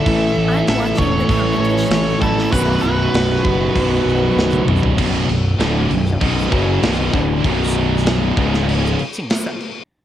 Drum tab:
CC |----------------|----------------|x-x-x-x-x-x-x-x-|x-x-x-x-x-x-x-x-|
HH |o---o---o---o---|o---o---o-------|----------------|----------------|
SD |----o-------o--o|----o-------o---|----o-------o---|----o--o----o---|
T1 |----------------|-------------o--|----------------|----------------|
T2 |----------------|--------------o-|----------------|----------------|
FT |----------------|---------------o|----------------|----------------|
BD |o-----o-o-----o-|o-----o-o-------|o-------o-o---o-|o-----o---------|